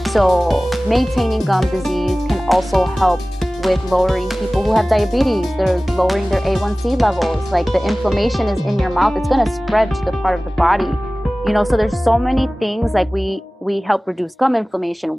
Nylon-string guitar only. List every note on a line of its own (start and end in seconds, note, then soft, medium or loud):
0.06 0.48 G4 medium
0.50 0.93 B4 medium
0.95 1.13 C5 medium
1.18 1.35 G4 medium
1.62 1.80 C4 loud
1.85 2.27 D4 medium
2.29 2.72 F4 medium
2.74 2.92 G4 medium
2.97 3.15 G4 medium
3.42 3.59 F4 loud
3.64 4.06 G4 medium
4.09 4.51 B4 medium
4.54 4.71 C5 medium
4.76 5.18 F4 medium
5.21 5.38 D4 medium
5.43 5.85 D#4 medium
5.88 6.30 F4 medium
6.33 6.50 G4 medium
6.55 6.73 G4 medium
7.00 7.18 F4 loud
7.22 7.64 G4 medium
7.67 8.09 B4 medium
8.12 8.30 C5 medium
8.34 8.52 G4 medium
8.79 8.97 C4 loud
9.01 9.43 D4 medium
9.46 9.88 F4 medium
9.91 10.09 G4 medium
10.13 10.31 G4 medium
10.58 10.76 F4 loud
10.80 11.22 G4 medium
11.25 11.67 B4 medium
11.70 11.88 C5 medium
11.92 12.34 F4 medium
12.37 12.50 D#4 medium
12.82 13.03 D#4 medium